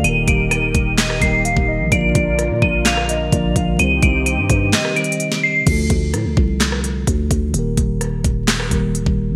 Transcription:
0.00 D#3 G3
0.04 D#1 D#3 A#3 D#4 G4 A#4 D#7, closed hi-hat
0.09 A#4
0.28 D#1 D7, kick, closed hi-hat
0.51 D#7, cross-stick, closed hi-hat
0.75 D#1, kick, closed hi-hat
0.98 D#5, snare, clap, closed hi-hat
1.10 cross-stick
1.19 D#1 D#3 G3 A#3 G4 C7, kick, closed hi-hat
1.24 A#4
1.45 D1 F5, closed hi-hat
1.57 D#1, kick
1.68 D#5
1.80 A#1
1.87 D3 F3
1.92 A#1 A#3 D4 F4 A#4 D5 D7, kick, closed hi-hat
1.97 A#4
2.15 A#1, kick, closed hi-hat
2.39 cross-stick, closed hi-hat
2.50 A#2
2.62 A#1 D#7, kick
2.85 F5 F7, snare, clap, closed hi-hat
2.97 cross-stick
3.09 D#5, closed hi-hat
3.30 A#1 D3 F3 A#3 F4 D5, kick, closed hi-hat
3.35 A#4
3.56 A#1 F5, kick, closed hi-hat
3.74 D#3 G3
3.79 C2 C3 C4 D#4 G4 D#7, closed hi-hat
3.84 C5
4.03 C2 D7, kick, closed hi-hat
4.26 D#7, closed hi-hat
4.38 G2
4.50 G2, kick, closed hi-hat
4.73 D#5, snare, clap, closed hi-hat
4.85 cross-stick
4.94 D#3 G3 C4 G4 D7, closed hi-hat
4.99 C5
5.04 closed hi-hat
5.12 closed hi-hat
5.20 closed hi-hat
5.32 snare
5.43 C7
5.62 D3 F3
5.67 D2 A3 F4, kick, closed hi-hat, crash
5.72 A4
5.90 D2, kick, closed hi-hat
6.14 A2, cross-stick, closed hi-hat
6.25 D2
6.37 C2, kick
6.60 snare, clap, closed hi-hat
6.72 cross-stick
6.84 closed hi-hat
7.07 D2, kick, closed hi-hat
7.31 D2, kick, closed hi-hat
7.49 D#3 G3
7.54 D#1 A#3 G4, closed hi-hat
7.59 A#4
7.77 D#1, kick, closed hi-hat
8.01 cross-stick, closed hi-hat
8.24 D#1, kick, closed hi-hat
8.48 snare, clap, closed hi-hat
8.60 cross-stick
8.69 D#1 D#3 G3 A#3 G4, kick, closed hi-hat
8.74 A#4
8.95 D1, closed hi-hat
9.06 D#1, kick
9.30 A#1

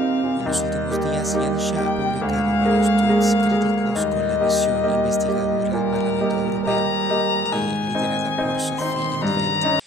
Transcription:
Already playing: A#2 A#3 C4 G4 A#4 F5
0.00 D#4
0.23 A#2
0.45 D#2 G3 D#5
0.91 A#3 D#4 G4
1.34 A#3 D#4 G4
1.77 A#3 D#4 G4 G5
2.20 D2 G#3 F5
2.65 A#3 G#4 A#4
3.09 A#3 G#4 A#4
3.51 A#3 G#4 A#4
3.95 D#2 G3 D#5
4.41 A#3 G4 D#5
4.84 A#3 G4 D#5
5.28 A#3 G4 D#5
5.72 A#2 A#4
6.20 A#3 G4 D#5
6.66 A#3 G4 D#5 A#5
7.09 A#3 G4 D#5
7.52 G#2 D#3 G#5
7.95 C4 D#4 D#5
8.38 C4 D#4 D#5
8.78 C4 D#4 D#5 C6
9.21 G2 A#5
9.63 C#4 D#4 D#5

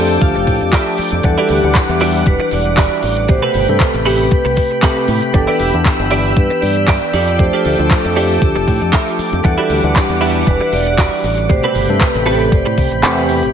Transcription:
Already playing: F2 F3 A3 D4 F4 G4 A4 D5 G5 A5 D6
0.21 D2 G4 F5, kick, closed hi-hat
0.35 F1, muted clean electric guitar stroke
0.47 A2, muted clean electric guitar stroke, kick, open hi-hat
0.61 F2, muted clean electric guitar stroke, closed hi-hat
0.72 F4 G4 A4 D5 E5, kick, clap, closed hi-hat
0.98 D5, muted fingered electric bass stroke, open hi-hat
1.12 F2, closed hi-hat
1.23 E2 E3 G3 D4 A4 F#5, muted clean electric guitar stroke, kick, closed hi-hat
1.38 E4 F#4 G4 D5
1.49 D2 G4, open hi-hat
1.63 D2 E3 G3 D4 F#5, closed hi-hat
1.75 kick, clap, closed hi-hat
1.89 E2, muted clean electric guitar stroke, closed hi-hat
2.00 E3 G3 D4 E4 F#4 G4 D5 F#5, open hi-hat
2.26 E1 B4, kick, closed hi-hat
2.40 muted clean electric guitar stroke
2.51 E1 D5, muted clean electric guitar stroke, open hi-hat
2.66 muted clean electric guitar stroke, closed hi-hat
2.77 E4 F#4 G4 D5, kick, clap, closed hi-hat
3.03 A1, open hi-hat
3.17 closed hi-hat
3.29 B2 C3 A3 G4 C5 G5 B5, muted clean electric guitar stroke, kick, closed hi-hat
3.42 C4 G4 A4 B4
3.54 G1, open hi-hat
3.68 G2 C3 A3 A4 B4, closed hi-hat
3.80 A4, kick, clap, closed hi-hat
3.94 A1, muted clean electric guitar stroke, closed hi-hat
4.05 C3 A3 C4 G4 A4 B4, open hi-hat
4.31 B4, kick, closed hi-hat
4.45 C2, muted clean electric guitar stroke, closed hi-hat
4.57 muted clean electric guitar stroke, kick, open hi-hat
4.71 muted clean electric guitar stroke, closed hi-hat
4.82 C3 A3 C4 G4 A4 B4, kick, clap, closed hi-hat
5.08 A2, open hi-hat
5.22 closed hi-hat
5.34 G1 E3 B3 D4 G4 A4 E6, muted clean electric guitar stroke, kick, closed hi-hat
5.47 E4 G4 B4 D5
5.59 E1 G4, open hi-hat
5.73 E2 E3 B3 D4 G4, closed hi-hat
5.85 kick, clap, closed hi-hat
5.99 G1, muted clean electric guitar stroke, closed hi-hat
6.11 E3 B3 D4 E4 G4 B4 D5, open hi-hat
6.36 G2 B4, kick, closed hi-hat
6.50 muted clean electric guitar stroke
6.61 G2 D5, muted clean electric guitar stroke, open hi-hat
6.76 muted clean electric guitar stroke, closed hi-hat
6.88 E4 G4 B4 D5, kick, clap, closed hi-hat
7.13 F2 F4 G4 A4 D5 D6, open hi-hat
7.28 closed hi-hat
7.38 F3 A3 D4 G4 C5, kick, closed hi-hat
7.53 F4 G4 A4 D5
7.65 D2, open hi-hat
7.78 D2 F3 A3 D4 A4, closed hi-hat
7.90 A4, kick, clap, closed hi-hat
8.04 F2, muted clean electric guitar stroke, closed hi-hat
8.15 F3 A3 D4 F4 G4 A4 D5, open hi-hat
8.42 D2 G4, kick, closed hi-hat
8.56 F1, muted clean electric guitar stroke
8.67 A2, muted clean electric guitar stroke, kick, open hi-hat
8.81 F2, muted clean electric guitar stroke, closed hi-hat
8.92 F4 G4 A4 E5, kick, clap, closed hi-hat
9.19 muted fingered electric bass stroke, open hi-hat
9.33 F2, closed hi-hat
9.44 E2 E3 G3 D4 A4 F#5, muted clean electric guitar stroke, kick, closed hi-hat
9.58 E4 F#4 G4 D5
9.70 D2 G4, open hi-hat
9.83 D2 E3 G3 D4 F#5, closed hi-hat
9.96 kick, clap, closed hi-hat
10.09 E2, muted clean electric guitar stroke, closed hi-hat
10.20 E3 G3 D4 E4 F#4 G4 D5 F#5, open hi-hat
10.47 E1 B4, kick, closed hi-hat
10.61 muted clean electric guitar stroke
10.67 E5
10.72 E1 D5, muted clean electric guitar stroke, open hi-hat
10.86 muted clean electric guitar stroke, closed hi-hat
10.98 E4 F#4 G4 D5, kick, clap, closed hi-hat
11.24 A1, open hi-hat
11.38 closed hi-hat
11.49 B2 C3 A3 G4 C5 G5 B5, muted clean electric guitar stroke, kick, closed hi-hat
11.63 C4 G4 A4 B4, closed hi-hat
11.75 G1, open hi-hat
11.89 G2 C3 A3 A4 B4, closed hi-hat
12.01 B4, kick, clap, closed hi-hat
12.15 A1, muted clean electric guitar stroke, closed hi-hat
12.26 C3 A3 C4 G4 A4 B4 C5, open hi-hat
12.46 D5
12.52 G1 C5, kick, closed hi-hat
12.66 A2, muted clean electric guitar stroke
12.77 C2, muted clean electric guitar stroke, kick, open hi-hat
12.91 A1, muted clean electric guitar stroke, closed hi-hat
13.03 E2 C3 A3 C4 G4 A4 B4, clap, closed hi-hat
13.17 closed hi-hat
13.29 open hi-hat
13.43 A1, closed hi-hat

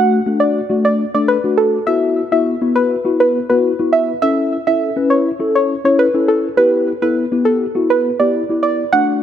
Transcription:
Already playing: A3 D4 F#4
0.26 A3 D4 F#4
0.40 D5
0.69 A3 D4 F#4
0.85 D5
1.14 A3 D4 A4 D5
1.28 B4
1.44 A3 D4 F#4
1.57 A4
1.87 B3 E4 F#4 E5
2.32 B3 E4 F#4 E5
2.61 B3 E4 F#4
2.76 B4
3.05 B3 E4 F#4
3.20 B4
3.49 B3 E4 F#4 B4
3.79 B3 E4 F#4
3.93 E5
4.22 C#4 E4 A4 E5
4.67 C#4 E4 A4 E5
4.96 C#4 E4 B4
5.10 C#5
5.40 C#4 E4 A4
5.55 C#5
5.84 C#4 E4 A4 C#5
5.99 B4
6.14 C#4 E4 A4
6.28 A4
6.57 B3 E4 G4 B4
7.02 B3 E4 A4 B4
7.31 B3 E4 G4
7.45 A4
7.75 B3 E4 F#4
7.90 B4
8.20 B3 E4 G4 D5
8.49 B3 E4 G4
8.63 D5
8.93 A3 D4 F#4 F#5

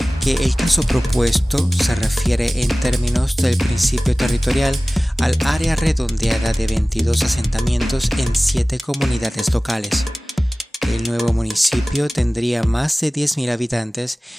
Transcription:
Already playing: D#2, downlifter
0.00 kick, snare, shaker
0.22 D#1, closed hi-hat, shaker
0.37 cross-stick, closed hi-hat, shaker
0.45 kick, closed hi-hat, shaker
0.59 snare
0.67 closed hi-hat, shaker
0.81 D#1, closed hi-hat, shaker
0.90 kick, snare, shaker
1.04 F1, cross-stick, closed hi-hat
1.13 closed hi-hat, shaker
1.27 closed hi-hat, shaker
1.34 F1, kick, shaker
1.58 F2, closed hi-hat, shaker
1.72 closed hi-hat, shaker
1.80 kick, snare
2.03 F1, closed hi-hat, shaker
2.17 cross-stick, closed hi-hat, shaker
2.26 kick, closed hi-hat, shaker
2.48 closed hi-hat, shaker
2.62 F1, closed hi-hat, shaker
2.71 kick, snare
2.85 F1, cross-stick, closed hi-hat
2.93 closed hi-hat, shaker
3.07 closed hi-hat, shaker
3.16 F1, kick, shaker
3.38 F2, closed hi-hat, shaker
3.53 closed hi-hat, shaker
3.61 kick, snare
3.83 F1, closed hi-hat, shaker
3.97 cross-stick, closed hi-hat, shaker
4.06 kick, closed hi-hat, shaker
4.20 snare
4.28 F1, closed hi-hat, shaker
4.43 closed hi-hat, shaker
4.51 kick, snare, shaker
4.65 cross-stick, closed hi-hat
4.74 closed hi-hat, shaker
4.88 closed hi-hat, shaker
4.96 D#1, kick
5.19 D#2, closed hi-hat
5.33 closed hi-hat
5.41 kick, snare
5.64 D#1, closed hi-hat
5.78 cross-stick, closed hi-hat
5.86 kick, closed hi-hat
6.09 closed hi-hat
6.23 D#1, closed hi-hat
6.32 kick, snare
6.46 D#1, cross-stick, closed hi-hat
6.54 closed hi-hat
6.68 closed hi-hat
6.77 D#1, kick
6.99 D#2, closed hi-hat
7.13 closed hi-hat
7.22 kick, snare
7.44 D#1, closed hi-hat
7.59 cross-stick, closed hi-hat
7.67 kick, closed hi-hat
7.81 snare
7.89 closed hi-hat
8.04 D#1, closed hi-hat
8.12 kick, snare
8.26 F1, cross-stick, closed hi-hat
8.35 closed hi-hat
8.49 closed hi-hat
8.57 kick
8.80 closed hi-hat
8.94 closed hi-hat
9.02 kick, snare
9.25 closed hi-hat
9.39 cross-stick, closed hi-hat
9.47 kick, closed hi-hat
9.70 closed hi-hat
9.84 closed hi-hat
9.92 kick, snare
10.07 cross-stick, closed hi-hat
10.15 closed hi-hat
10.29 closed hi-hat
10.38 kick
10.52 closed hi-hat
10.60 closed hi-hat
10.74 closed hi-hat
10.83 kick, snare
11.05 closed hi-hat
11.19 cross-stick, closed hi-hat
11.28 kick, closed hi-hat
11.50 cross-stick, closed hi-hat
11.65 closed hi-hat
11.73 kick, snare
11.87 cross-stick, closed hi-hat
11.95 closed hi-hat
12.10 closed hi-hat
12.18 kick
12.63 kick

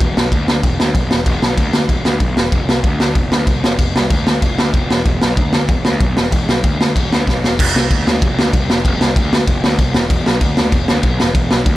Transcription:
0.01 E1, kick, crash
0.17 B1, snare
0.32 D2, kick, crash
0.48 D2, snare
0.63 E1, kick, crash
0.80 D2, snare
0.95 B1, kick, crash
1.11 E1, snare
1.26 E1, kick, crash
1.42 B1, snare
1.58 D2, kick, crash
1.73 D2, snare
1.89 E1, kick, crash
2.05 D2, snare
2.20 B1, kick, crash
2.37 E1, snare
2.52 F1, kick, crash
2.68 C2, snare
2.84 D2, kick, crash
3.00 D2, snare
3.15 F1, kick, crash
3.32 D2, snare
3.47 C2, kick, crash
3.64 F1, snare
3.79 F1, kick, crash
3.95 C2, snare
4.10 D2, kick, crash
4.27 D2, snare
4.42 F1, kick, crash
4.58 D2, snare
4.74 F1, kick, crash
4.91 E1, snare
5.05 E1, kick, crash
5.22 B1, snare
5.37 D2, kick, crash
5.53 D2, snare
5.68 E1, kick, crash
5.85 D2, snare
6.00 B1, kick, crash
6.17 E1, snare
6.32 E1, kick, crash
6.49 B1, snare
6.64 D2, kick, crash
6.80 D2, snare
6.96 E1, kick, crash
7.11 D2, snare
7.27 B1, kick, snare
7.43 E1, snare
7.59 F1, kick, crash
7.75 C2, snare
7.91 D2, kick, crash
8.07 D2, snare
8.22 F1, kick, crash
8.38 D2, snare
8.53 C2, kick, crash
8.69 F1, snare
8.85 F1, kick, crash
9.01 C2, snare
9.16 D2, kick, crash
9.33 D2, snare
9.47 F1, kick, crash
9.64 D2, snare
9.79 C2, kick, crash
9.94 E1, snare
10.10 E1, kick, crash
10.26 B1, snare
10.41 D2, kick, crash
10.57 D2, snare
10.72 E1, kick, crash
10.88 D2, snare
11.03 B1, kick, crash
11.20 E1, snare
11.35 E1, kick, crash
11.51 B1, snare
11.66 D2, kick, crash

